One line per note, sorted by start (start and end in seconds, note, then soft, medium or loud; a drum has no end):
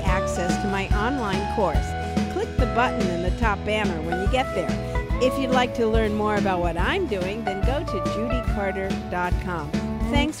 0.06 0.45 D2 medium
0.06 0.33 D3 medium
0.06 0.33 A3 medium
0.06 0.33 D4 loud
0.06 0.31 F#4 loud
0.06 0.35 D5 medium
0.06 kick loud
0.06 ride medium
0.32 0.47 A3 soft
0.32 0.48 D4 soft
0.32 0.48 F#4 medium
0.32 0.74 F#5 loud
0.32 ride medium
0.48 0.84 B1 medium
0.48 0.90 D3 medium
0.48 0.89 A3 medium
0.48 0.90 D4 medium
0.48 0.91 F#4 medium
0.48 snare loud
0.48 ride loud
0.76 ride medium
0.91 1.26 C#2 medium
0.91 1.31 A3 medium
0.91 1.33 D4 medium
0.91 1.33 F#4 medium
0.91 1.35 F#5 medium
0.91 kick loud
0.91 ride loud
1.18 ride medium
1.32 1.68 D2 medium
1.32 1.59 D3 medium
1.32 1.59 A3 medium
1.32 1.59 D4 medium
1.32 1.58 F#4 medium
1.32 1.73 G#5 loud
1.32 snare loud
1.32 ride medium
1.59 1.75 A3 soft
1.59 1.75 D4 soft
1.59 1.74 F#4 medium
1.59 ride medium
1.74 2.01 E2 medium
1.74 2.50 E2 medium
1.74 2.01 B2 medium
1.74 2.01 E3 medium
1.74 2.02 G#3 medium
1.74 2.01 B3 medium
1.74 1.99 G#4 medium
1.74 2.55 F#5 loud
1.74 kick loud
1.74 ride medium
2.01 2.15 E3 soft
2.01 2.16 G#3 medium
2.01 2.17 B3 medium
2.01 2.16 G#4 medium
2.01 ride medium
2.17 2.43 E3 medium
2.17 2.44 G#3 medium
2.17 2.43 B3 medium
2.17 2.42 G#4 medium
2.17 snare loud
2.17 ride medium
2.43 2.58 E3 soft
2.43 2.58 G#3 soft
2.43 2.59 B3 medium
2.43 2.58 G#4 medium
2.43 ride medium
2.58 3.34 B1 medium
2.58 3.00 E2 medium
2.58 3.01 B2 medium
2.58 2.98 E3 medium
2.58 3.00 G#3 medium
2.58 3.00 B3 medium
2.58 3.01 G#4 loud
2.58 3.24 E5 medium
2.58 kick loud
2.58 ride medium
2.85 ride medium
3.00 3.41 E3 medium
3.00 3.42 G#3 medium
3.00 3.42 B3 medium
3.00 3.42 G#4 medium
3.00 snare loud
3.00 ride medium
3.27 kick medium
3.27 ride medium
3.42 3.82 E2 medium
3.42 3.80 E2 medium
3.42 3.83 B2 medium
3.42 3.84 E3 medium
3.42 3.83 G#3 medium
3.42 3.84 B3 medium
3.42 3.84 G#4 medium
3.42 kick medium
3.42 closed hi-hat medium
3.69 closed hi-hat medium
3.84 4.20 D2 medium
3.84 4.26 E2 medium
3.84 4.26 B2 medium
3.84 4.25 E3 medium
3.84 4.26 G#3 medium
3.84 4.26 B3 medium
3.84 4.27 G#4 medium
3.84 snare loud
3.84 closed hi-hat medium
4.11 4.26 F#5 medium
4.11 closed hi-hat medium
4.25 4.62 C#2 medium
4.25 4.53 E3 medium
4.25 4.53 G#3 medium
4.25 4.52 B3 medium
4.25 4.51 G#4 medium
4.25 4.98 E5 medium
4.25 kick loud
4.25 closed hi-hat medium
4.52 4.68 E3 soft
4.52 4.68 G#3 soft
4.52 4.68 B3 soft
4.52 4.68 G#4 medium
4.52 closed hi-hat medium
4.68 5.04 B1 medium
4.68 4.95 E2 medium
4.68 4.95 B2 medium
4.68 4.96 E3 medium
4.68 4.96 G#3 medium
4.68 4.95 B3 medium
4.68 4.93 G#4 medium
4.68 snare loud
4.68 closed hi-hat medium
4.95 5.08 E3 soft
4.95 5.09 G#3 soft
4.95 5.10 B3 soft
4.95 5.10 G#4 soft
4.95 5.00 B4 medium
4.95 kick medium
4.95 closed hi-hat medium
5.09 5.86 A1 medium
5.09 5.50 A2 medium
5.09 5.51 E3 medium
5.09 5.52 A3 medium
5.09 5.52 C#4 medium
5.09 5.53 E4 medium
5.09 6.59 C#5 medium
5.09 kick medium
5.09 closed hi-hat medium
5.38 closed hi-hat medium
5.51 5.94 A2 medium
5.51 5.93 E3 medium
5.51 5.95 A3 medium
5.51 5.95 C#4 medium
5.51 5.95 E4 medium
5.51 snare loud
5.51 closed hi-hat medium
5.79 closed hi-hat medium
5.94 6.70 E1 medium
5.94 6.21 E3 medium
5.94 6.22 A3 medium
5.94 6.21 C#4 medium
5.94 6.19 E4 medium
5.94 kick loud
5.94 closed hi-hat medium
6.20 6.36 A3 soft
6.20 6.37 C#4 medium
6.20 6.36 E4 medium
6.20 closed hi-hat medium
6.37 6.64 A2 medium
6.37 6.64 E3 medium
6.37 6.64 A3 medium
6.37 6.64 C#4 medium
6.37 6.62 E4 medium
6.37 snare loud
6.37 closed hi-hat medium
6.63 6.78 A3 soft
6.63 6.79 C#4 soft
6.63 6.79 E4 medium
6.63 kick medium
6.63 closed hi-hat medium
6.78 7.54 D2 medium
6.78 7.19 D3 medium
6.78 7.19 A3 medium
6.78 7.20 D4 medium
6.78 7.21 F#4 medium
6.78 kick medium
6.78 closed hi-hat medium
7.06 closed hi-hat medium
7.20 7.61 D3 medium
7.20 7.62 A3 medium
7.20 7.63 D4 medium
7.20 7.64 F#4 medium
7.20 snare loud
7.20 closed hi-hat medium
7.47 7.61 F#5 medium
7.47 closed hi-hat medium
7.61 8.39 A1 medium
7.61 7.89 D3 medium
7.61 7.90 A3 medium
7.61 7.90 D4 medium
7.61 7.89 F#4 medium
7.61 7.69 E5 medium
7.61 kick loud
7.61 closed hi-hat medium
7.88 8.05 D4 soft
7.88 8.05 F#4 soft
7.88 8.32 D5 medium
7.88 closed hi-hat medium
7.93 8.04 A3 soft
8.05 8.32 D3 medium
8.05 8.32 A3 medium
8.05 8.32 D4 medium
8.05 8.30 F#4 medium
8.05 snare loud
8.05 closed hi-hat medium
8.30 8.47 D4 soft
8.30 8.47 F#4 soft
8.30 8.44 E5 medium
8.30 kick medium
8.30 closed hi-hat medium
8.35 8.47 A3 soft
8.44 9.23 D2 medium
8.44 8.88 D3 medium
8.44 8.89 A3 medium
8.44 8.89 D4 medium
8.44 9.68 F#5 medium
8.44 kick medium
8.44 closed hi-hat medium
8.49 8.90 F#4 medium
8.75 closed hi-hat medium
8.89 9.29 D3 medium
8.89 9.30 A3 medium
8.89 9.32 D4 medium
8.89 9.32 F#4 medium
8.89 snare loud
8.89 closed hi-hat medium
9.17 closed hi-hat medium
9.30 9.67 C#2 medium
9.30 9.58 D3 medium
9.30 9.58 A3 medium
9.30 9.58 D4 medium
9.30 9.56 F#4 medium
9.30 kick loud
9.30 closed hi-hat medium
9.57 9.73 A3 soft
9.57 9.73 D4 medium
9.57 9.73 F#4 medium
9.57 closed hi-hat medium
9.73 10.10 D2 medium
9.73 10.00 D3 medium
9.73 10.00 A3 medium
9.73 10.01 A3 medium
9.73 10.01 D4 medium
9.73 9.99 F#4 medium
9.73 snare loud
9.73 closed hi-hat medium
10.00 10.16 A3 soft
10.00 10.28 B3 medium
10.00 10.16 D4 soft
10.00 10.15 F#4 medium
10.00 kick medium
10.00 closed hi-hat medium
10.15 10.28 E2 medium
10.15 10.28 B2 medium
10.15 10.28 E3 medium
10.15 10.28 G#3 medium
10.15 10.28 B3 medium
10.15 10.28 E4 medium
10.15 kick medium
10.15 crash medium